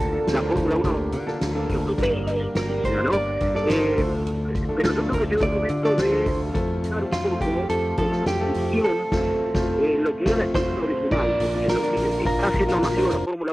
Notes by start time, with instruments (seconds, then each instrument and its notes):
Already playing: picked electric bass D2, grand piano D3 A#3 D4 F4 G4 A4 A5, analog synth pad D3 A#3 F4, clean electric guitar A4
0.13 grand piano A#3 D4 F4 A4
0.27 picked electric bass D2, snare, closed hi-hat
0.41 grand piano A#3 D4 F4 C5
0.56 picked electric bass D2, kick, closed hi-hat
0.84 picked electric bass D2, grand piano A#3 D4 F4 G4, kick, closed hi-hat
1.12 picked electric bass D3, closed hi-hat
1.27 grand piano A#3 D4 F4 A4, snare
1.41 picked electric bass D2, snare, closed hi-hat
1.55 grand piano A#3 D4 F4 A4
1.69 picked electric bass D2, kick, open hi-hat
1.98 picked electric bass G1, grand piano G2 A#3 D4 G4 A#4, analog synth pad G3 G4, kick, closed hi-hat
2.27 closed hi-hat
2.41 grand piano A#3 D4 G4 A#4
2.55 picked electric bass G1, clean electric guitar A#4, snare, closed hi-hat
2.69 grand piano A#3 D4 G4 A#4
2.84 picked electric bass G1, clean electric guitar C5, kick, closed hi-hat
3.12 picked electric bass G1, grand piano A#3 D4 G4 A#4, clean electric guitar D5, closed hi-hat
3.40 picked electric bass G2, kick, closed hi-hat
3.55 grand piano A#3 D4 G4 A4, clean electric guitar D5, snare
3.70 picked electric bass G1, clean electric guitar C5, snare, closed hi-hat
3.83 grand piano A#3 D4 G4 A#4
3.97 picked electric bass D2, grand piano D3 A3 D4 F4 A4, analog synth pad F3 A3 F4, kick, open hi-hat
4.27 closed hi-hat
4.55 kick, closed hi-hat
4.69 grand piano A3 D4 F4 A4
4.84 picked electric bass D2, clean electric guitar A4, snare, closed hi-hat
4.97 grand piano A3 D4 F4 A4
5.12 picked electric bass D2, clean electric guitar A#4, kick, closed hi-hat
5.40 picked electric bass D2, grand piano A3 D4 F4 G4, clean electric guitar D5, kick, closed hi-hat
5.69 picked electric bass D3, closed hi-hat
5.83 grand piano A3 D4 F4 A4, clean electric guitar D5, snare
5.98 picked electric bass D2, clean electric guitar C5, snare, closed hi-hat
6.12 grand piano A3 D4 F4 A4
6.26 picked electric bass D2, kick, open hi-hat
6.54 picked electric bass F2, analog synth pad C3, grand piano A3 C4 F4 A4, kick, closed hi-hat
6.84 closed hi-hat
6.97 grand piano A3 C4 F4 C5
7.12 picked electric bass F2, clean electric guitar F4, snare, closed hi-hat
7.26 grand piano A3 C4 F4 C5
7.41 picked electric bass F2, clean electric guitar G4, kick, closed hi-hat
7.69 picked electric bass F2, grand piano A3 C4 F4 G4, clean electric guitar A4, closed hi-hat
7.97 picked electric bass F3, clean electric guitar A4, kick, closed hi-hat
8.12 grand piano A3 C4 F4 A4, snare
8.26 picked electric bass F2, clean electric guitar G4, snare, closed hi-hat
8.41 grand piano A3 C4 F4 A4
8.54 picked electric bass F2, open hi-hat
8.84 clean electric guitar A4
9.12 picked electric bass F1, grand piano A3 C4 F4 A4, kick, snare, crash
9.54 picked electric bass F1, grand piano A3 C4 F4 C5, kick, snare
10.26 picked electric bass F1, grand piano A3 C4 F4, kick, snare
10.54 picked electric bass F1, grand piano A3 C4 F4, clean electric guitar C5, kick, snare, crash
11.11 picked electric bass A#1, grand piano A#2 A#3 D4 F4 A#4 D5, analog synth pad D3 F3 A#3 F4, clean electric guitar D5, kick, crash
11.40 picked electric bass A#1, hi-hat pedal, open hi-hat
11.54 grand piano A#3 D4 F4 A#4 D5, open hi-hat
11.68 clean electric guitar A#4, snare, hi-hat pedal, open hi-hat
11.82 grand piano A#3 D4 F4 A#4 D5, hi-hat pedal, open hi-hat
11.96 picked electric bass A#1, hi-hat pedal, open hi-hat
12.11 hi-hat pedal, open hi-hat
12.25 picked electric bass A#1, grand piano A#3 D4 F4 A#4 F5, clean electric guitar A#4, kick, hi-hat pedal, open hi-hat
12.40 hi-hat pedal, open hi-hat
12.53 picked electric bass A#1, kick, hi-hat pedal, open hi-hat
12.68 grand piano A#3 D4 F4 A#4 F5, snare, hi-hat pedal, open hi-hat
12.83 picked electric bass A#1, snare, hi-hat pedal, open hi-hat
12.97 grand piano A#3 D4 F4 A#4 C5, hi-hat pedal, open hi-hat
13.10 picked electric bass F1, hi-hat pedal, open hi-hat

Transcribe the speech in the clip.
la Fórmula 1 europea de alguna manera, ¿no? Eh, pero yo creo que llegó el momento de matizar un poco con convicción eh, lo que era la estructura original, porque lo que está haciendo masivo la Fórmula